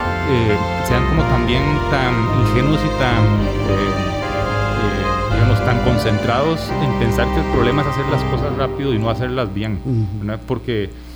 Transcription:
<<
  \new Staff \with { instrumentName = "Bandoneon" } { \time 4/4 \key c \minor \tempo 4 = 108 << { f''8. f''8. ees''8 d''8 c''8 d''8 c''8~ | c''8. bes'8. c''8 d''8 ees''8 ees''8 f''8~ | f''8. g''16 ees''8 f''4~ f''16 g''16 d''8 ees''16 d''16 | c''2. r4 |
r1 | } \\ { <a' c''>8. <a' c''>4~ <a' c''>16 <f' bes'>4. <ees' f'>8~ | <ees' f'>8. <ees' f'>4~ <ees' f'>16 g'4. <aes' c''>8~ | <aes' c''>4. <b' d''>2 r8 | <ees' g'>2. r4 |
r1 | } >> }
  \new Staff \with { instrumentName = "Violin section" } { \time 4/4 \key c \minor c''2 bes'2 | c''2 d''2 | c''2 d''2 | g'2.~ g'8 r8 |
g'8 r2. r8 | }
  \new Staff \with { instrumentName = "Flute" } { \time 4/4 \key c \minor r1 | r1 | r1 | r2 r8 bes'16 aes'16 g'4 |
g'8 r2. r8 | }
  \new Staff \with { instrumentName = "String section" } { \time 4/4 \key c \minor <a c' f'>4. <a c' f'>8 <bes c' f'>8 <bes c' f'>4. | <aes ees' f'>4. <aes ees' f'>8 <c' ees' g'>8 <c' ees' g'>4. | <c' f' aes'>4. <c' f' aes'>8 <b f' g'>8 <b f' g'>4. | <c' ees' g'>4. <c' ees' g'>8 r8 <c' ees' g'>8 <b f' g'>8 r8 |
<c' ees' g'>8 r2. r8 | }
  \new Staff \with { instrumentName = "Grand piano" } { \clef bass \time 4/4 \key c \minor << { <f, c f a f'>4. <c, c f a f'>8 <bes,, bes, c f bes f'>8 <f,, f, c f bes f'>4. | <aes,, aes, c f aes ees'>4. <aes,, aes, c f aes ees'>8 <g,, g, c ees g ees'>8 <g,, g, c ees g ees'>4. | <aes,, aes, c f aes f'>4. <aes,, aes, c f aes f'>8 <g,, g, d g b f'>8 <d, d g b f'>4. | <c, c ees g c' g'>4. <g,, g, ees g c' g'>8 r8 <c, c ees g c' g'>8 <g,, g, d g b f'>8 r8 |
<c, g c' ees'>8 r2. r8 | } \\ { r1 | r2. r8 r32 f,,32 fis,,32 g,,32 | r1 | r1 |
r1 | } >> }
  \new Staff \with { instrumentName = "Upright bass" } { \clef bass \time 4/4 \key c \minor f,4~ f,16. r32 c,16. r32 bes,,16. r32 f,,4~ f,,16. r32 | aes,,4~ aes,,16. r32 aes,,16. r32 g,,16. r32 g,,4~ g,,32 f,,32 fis,,32 g,,32 | aes,,4~ aes,,16. r32 aes,,16. r32 g,,16. r32 d,4~ d,16. r32 | c,4~ c,16. r32 g,,16. r8 r32 c,16. r32 g,,16. r8 r32 |
c,8 r2. r8 | }
>>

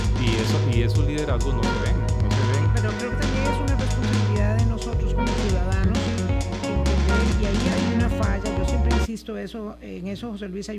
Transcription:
<<
  \new Staff \with { instrumentName = "Analog synth pad" } { \time 4/4 \key gis \dorian \tempo 4 = 132 <gis fis' ais' b'>1~ | <gis fis' ais' b'>1~ | <gis fis' ais' b'>1 | <fis eis' ais'>1~ |
<fis eis' ais'>1 | }
  \new Staff \with { instrumentName = "Clean electric guitar" } { \time 4/4 \key gis \dorian r1 | r1 | r1 | r8. fis16 cis'16 ais16 fis16 cis'16 r8 cis'8 cis'16 r8. |
r8. fis16 cis'16 ais16 fis16 cis'16 r8 cis'8 cis'16 r8. | }
  \new Staff \with { instrumentName = "Brass ensemble" } { \time 4/4 \key gis \dorian r2. r8 <fis b ais'>16 r16 | r2. r8 <fis b ais'>16 r16 | r2. r16 <fis b ais'>16 r8 | r2. r8 <fis eis' ais'>16 r16 |
r2. r8 <fis eis' ais'>16 r16 | }
  \new Staff \with { instrumentName = "Fingered electric bass" } { \clef bass \time 4/4 \key gis \dorian gis,,8. gis,4. r8 fis,,4~ fis,,16 | gis,,8. gis,4. r8 fis,,4~ fis,,16 | gis,,8. gis,4. r8 fis,,4~ fis,,16 | fis,,8. fis,4. r8 cis,4~ cis,16 |
fis,,8. fis,4. r8 cis,4~ cis,16 | }
  \new DrumStaff \with { instrumentName = "Drums" } \drummode { \time 4/4 <hh bd>16 sn16 <hh sn>32 <hh sn>32 <hh sn>32 <hh sn>32 <hh sn>8 <hh bd>8 <hh bd>8 hh16 bd16 hh8 <hh sn>16 sn16 | <hh bd>8 <hh bd>16 bd16 <hh sn>16 sn16 hh16 bd16 hh16 sn16 hh8 <hh sn>16 sn16 hh8 | <hh bd>16 sn16 hh16 sn16 <hh sn>8 <hh bd>8 <hh bd>8 hh16 bd16 r8 <hh sn>16 <hh sn>16 | <hh bd>8 <hh bd>16 bd16 <hh sn>16 sn16 hh16 bd16 hh16 sn16 hh8 <hh sn>16 sn16 <hh sn>32 <hh sn>32 <hh sn>32 <hh sn>32 |
<hh bd>16 sn16 <hh sn>32 <hh sn>32 <hh sn>32 <hh sn>32 <hh sn>8 <hh bd>8 <hh bd>8 hh16 bd16 hh8 <hh sn>16 sn16 | }
>>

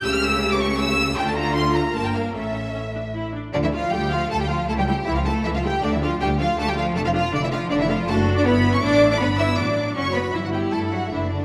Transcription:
<<
  \new Staff \with { instrumentName = "Violin section" } { \time 3/4 \key d \minor \tempo 4 = 158 e'''16 f'''16 e'''8. d'''16 cis'''8 e'''4 | g''16 a''16 bes''8 c'''8 bes''8 a''16 g''16 f''8 | e''2 r4 | d''16 e''16 f''8 g''8 f''8 a''16 g''16 f''8 |
a''16 g''16 g''8 e''16 f''16 a''8 e''16 f''16 g''8 | d''16 e''16 f''8 g''8 f''8 a''16 g''16 f''8 | a''16 f''16 f''8 d''16 e''16 f''8 d''16 e''16 f''8 | \key d \major a''8. d'''16 b''8. cis'''16 d'''8. d'''16 |
b''8 e'''8 d'''4 cis'''8 b''8 | e''16 fis''16 g''8 a''8 fis''8 e''8 d''8 | }
  \new Staff \with { instrumentName = "Violin section" } { \time 3/4 \key d \minor e'''16 f'''16 e'''8. d'''16 cis'''8 e'''4 | g''16 a''16 bes''8 c'''8 bes''8 a''16 g''16 f''8 | e''2 r4 | d'16 e'16 f'8 g'8 f'8 a'16 g'16 f'8 |
a'16 g'16 g'8 e'16 f'16 a'8 e'16 f'16 g'8 | d'16 e'16 f'8 g'8 f'8 a'16 g'16 f'8 | a'16 f'16 f'8 d'16 e'16 f'8 d'16 e'16 f'8 | \key d \major a'8. d''16 b'8. cis''16 d''8. d''16 |
b'8 e''8 d''4 cis''8 b'8 | e'16 fis'16 g'8 a'8 fis'8 e'8 d'8 | }
  \new Staff \with { instrumentName = "Viola section" } { \time 3/4 \key d \minor << { g'2. | f'2 bes'4 | a'4 cis'8 d'8 e'8 d'8 | f'8 f'8 f'8 f'8 f'8 f'8 |
e'8 e'8 e'8 e'8 e'8 e'8 | d'8 d'8 d'8 d'8 d'8 d'8 | d'8 d'8 d'8 d'8 d'8 d'8 | \key d \major fis'4 e'2 |
d'4 d'4 fis'4 | e'2 d'4 | } \\ { a2. | a2 bes4 | cis'4 r2 | a8 a8 a8 a8 a8 a8 |
a8 a8 a8 a8 a8 a8 | a8 a8 a8 a8 a8 a8 | a8 a8 a8 a8 a8 a8 | d'4 b4 a4 |
b4 fis2 | g2 a4 | } >> }
  \new Staff \with { instrumentName = "Cello section" } { \clef bass \time 3/4 \key d \minor cis2. | d2 g,4 | a,2~ a,8 r8 | d16 e16 r8 g8 f8 a16 g16 f8 |
a16 g16 g8 e16 f16 a8 e16 f16 g8 | d16 e16 f8 g8 f8 a16 g16 f8 | a16 f16 f8 d16 e16 f8 d16 e16 f8 | \key d \major a8. d'16 b8. cis'16 d'8. d'16 |
b8 e'8 d'4 cis'8 b8 | e16 fis16 g8 a8 fis8 e8 d8 | }
  \new Staff \with { instrumentName = "Double bass section" } { \clef bass \time 3/4 \key d \minor cis,2. | d,2 g,,4 | a,,2~ a,,8 r8 | d,4 d,4 d,4 |
cis,4 cis,4 cis,4 | d,4 d,4 d,4 | f,,4 f,,4 f,,4 | \key d \major fis,,4 g,,4 a,,4 |
g,,4 a,,4 fis,,4 | g,,4 g,4 fis,,4 | }
>>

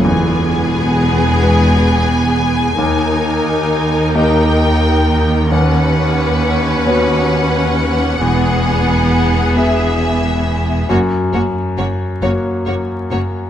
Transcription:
<<
  \new Staff \with { instrumentName = "Violin section" } { \time 6/8 \key e \lydian \tempo 4. = 45 gis''2.~ | gis''4. g''4. | fis''2.~ | fis''4. e''4. |
cis''8 cis''8 cis''8 cis''8 cis''8 cis''8 | }
  \new Staff \with { instrumentName = "Violin section" } { \time 6/8 \key e \lydian gis'2. | ais'2. | b'2. | gis'2. |
fis'8 fis'8 fis'8 fis'8 fis'8 fis'8 | }
  \new Staff \with { instrumentName = "Grand piano" } { \time 6/8 \key e \lydian e,4. <gis gis' b'>4. | dis,4. <ais g' dis''>4. | dis,4. <b fis' cis''>4. | e,4. <b gis' e''>4. |
fis,4. <ais fis' cis''>4. | }
  \new Staff \with { instrumentName = "Viola section" } { \time 6/8 \key e \lydian b2. | dis'2. | cis'2. | b2. |
ais8 ais8 ais8 ais8 ais8 ais8 | }
  \new Staff \with { instrumentName = "Cello section" } { \clef bass \time 6/8 \key e \lydian e,2. | dis,2.~ | dis,2. | e,2. |
fis,8 fis,8 fis,8 fis,8 fis,8 fis,8 | }
  \new Staff \with { instrumentName = "Double bass section" } { \clef bass \time 6/8 \key e \lydian e,,2. | dis,2.~ | dis,2. | e,,2. |
fis,,8 fis,,8 fis,,8 fis,,8 fis,,8 fis,,8 | }
>>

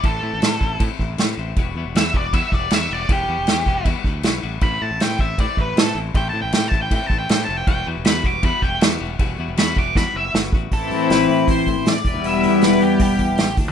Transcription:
<<
  \new Staff \with { instrumentName = "Lead electric guitar" } { \time 4/4 \key e \minor \tempo 4 = 157 a'2 r2 | r4 e''8 d''8 e''8 d''8 e''8 d''8 | g'2 r2 | b''8 a''8 g''8 e''8 d''8 b'8 a'8 r8 |
\tuplet 3/2 { g''8 a''8 g''8 g''8 a''8 g''8 g''8 a''8 g''8 g''8 a''8 g''8 } | g''8 r8 b''8 d'''8 b''8 g''8 r4 | r4 b''8 d'''8 b''8 e''8 r4 | a'4 b'4 c''4 d''4 |
e''4 b'8 g'8 g'4. r8 | }
  \new Staff \with { instrumentName = "Clean electric guitar" } { \time 4/4 \key e \minor <e c' e'>8 <e c' e'>8 <e c' e'>8 <e c' e'>8 <e c' e'>8 <e c' e'>8 <e c' e'>8 <e c' e'>8 | <g b e' fis'>8 <g b e' fis'>8 <g b e' fis'>8 <g b e' fis'>8 <g b e' fis'>8 <g b e' fis'>8 <g b e' fis'>8 <g b e' fis'>8 | <g b e' fis'>8 <g b e' fis'>8 <g b e' fis'>8 <g b e' fis'>8 <g b e' fis'>8 <g b e' fis'>8 <g b e' fis'>8 <g b e' fis'>8 | <e c' e'>8 <e c' e'>8 <e c' e'>8 <e c' e'>8 <e c' e'>8 <e c' e'>8 <e c' e'>8 <e c' e'>8 |
<e c' e'>8 <e c' e'>8 <e c' e'>8 <e c' e'>8 <e c' e'>8 <e c' e'>8 <e c' e'>8 <e c' e'>8 | <g b e' fis'>8 <g b e' fis'>8 <g b e' fis'>8 <g b e' fis'>8 <g b e' fis'>8 <g b e' fis'>8 <g b e' fis'>8 <g b e' fis'>8 | <g b e' fis'>8 <g b e' fis'>8 <g b e' fis'>8 <g b e' fis'>8 <g b e' fis'>8 <g b e' fis'>8 <g b e' fis'>8 <g b e' fis'>8 | <e c' e'>2.~ <e c' e'>8 <g b e'>8~ |
<g b e'>2.~ <g b e'>8 <fis a d'>8 | }
  \new Staff \with { instrumentName = "Clean electric guitar" } { \time 4/4 \key e \minor r1 | r1 | r1 | <e c' e'>8 <e c' e'>8 <e c' e'>8 <e c' e'>8 <e c' e'>8 <e c' e'>8 <e c' e'>8 <c' e'>8 |
<e c' e'>8 <e c' e'>8 <e c' e'>8 <e c' e'>8 <e c' e'>8 <e c' e'>8 <e c' e'>8 <e c' e'>8 | <g b e' fis'>8 <g b e' fis'>8 <g b e' fis'>8 <g b e' fis'>8 <g b e' fis'>8 <g b e' fis'>8 <g b e' fis'>8 <g b e' fis'>8 | <g b e' fis'>8 <g b e' fis'>8 <g b e' fis'>8 <g b e' fis'>8 <g b e' fis'>8 <g b e' fis'>8 <g b e' fis'>8 <g b e' fis'>8 | <e c' e'>2.~ <e c' e'>8 <g b e'>8~ |
<g b e'>2.~ <g b e'>8 <fis a d'>8 | }
  \new Staff \with { instrumentName = "Fingered electric bass" } { \clef bass \time 4/4 \key e \minor a,,8 a,16 a,,16 a,8 a,,8 a,16 r16 a,,8 a,8 a,,8 | e,,8 e,16 e,,16 e,8 e,,8 e,16 r16 e,,8 e,8 e,,8 | e,,8 e,16 e,,16 e,8 e,,8 e,16 r16 d,8 b,,8 a,,8 | a,,8 a,16 a,,16 a,8 a,,8 a,16 r16 a,,8 a,8 a,,8 |
a,,8 a,16 a,,16 a,8 a,,8 a,16 r16 a,,8 a,8 f,,8 | e,,8 e,16 e,,16 e,8 e,,8 e,16 r16 e,,8 e,8 e,,8 | e,,8 e,16 e,,16 e,8 e,,8 e,16 r16 fis,,8 g,,8 a,,8 | a,,8 a,8 a,,8 a,8 a,,8 a,16 a,,16 a,8 e,,16 e,16 |
e,,8 e,8 e,,8 e,8 e,,8 e,16 e,,16 a,,8 d,16 d16 | }
  \new DrumStaff \with { instrumentName = "Drums" } \drummode { \time 4/4 <cymc bd>4 <cymc sn>8 bd8 <cymc bd>8 bd8 <cymc sn>4 | <cymc bd>4 <cymc sn>8 bd8 <cymc bd>8 bd8 <cymc sn>4 | <cymc bd>4 <cymc sn>8 bd8 <cymc bd>8 bd8 <cymc sn>4 | <cymc bd>4 <cymc sn>8 bd8 <cymc bd>8 bd8 <cymc sn>4 |
<cymc bd>4 <cymc sn>8 bd8 <cymc bd>8 bd8 <cymc sn>4 | <cymc bd>4 <cymc sn>8 bd8 <cymc bd>8 bd8 <cymc sn>4 | <cymc bd>4 <cymc sn>8 bd8 <bd sn>4 sn8 bd8 | <hho bd>8 hho8 <hho sn>8 hho8 <hho bd>8 <hho bd>8 <hho sn>8 <hho bd>8 |
hho8 hho8 <hho sn>8 hho8 <hho bd>8 <hho bd>8 <hho sn>8 <hho bd>8 | }
>>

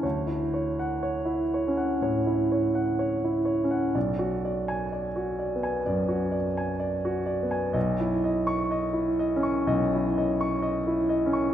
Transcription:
<<
  \new Staff \with { instrumentName = "Grand piano" } { \time 4/4 \key d \lydian \tempo 4 = 62 << { r8. fis''8 r2 r8. | r8. gis''8 r2 r8. | r8. cis'''8 r2 r8. | } \\ { cis''16 e'16 cis''8 cis''16 e'16 cis''16 fis''16 cis''16 e'16 cis''16 fis''16 cis''16 e'16 cis''16 fis''16 | d''16 fis'16 d''8 d''16 fis'16 d''16 gis''16 d''16 fis'16 d''16 gis''16 d''16 fis'16 d''16 gis''16 | dis''16 e'16 dis''8 dis''16 e'16 dis''16 cis'''16 dis''16 e'16 dis''16 cis'''16 dis''16 e'16 dis''16 cis'''16 | } >> }
  \new Staff \with { instrumentName = "Grand piano" } { \clef bass \time 4/4 \key d \lydian d,4~ \tuplet 3/2 { d,4 cis'8 } a,8 r8 \tuplet 3/2 { r4 cis'8 } | b,,4~ \tuplet 3/2 { b,,4 b8 } fis,8 r8 \tuplet 3/2 { r4 b8 } | b,,4~ \tuplet 3/2 { b,,4 cis'8 } b,,4~ \tuplet 3/2 { b,,4 cis'8 } | }
>>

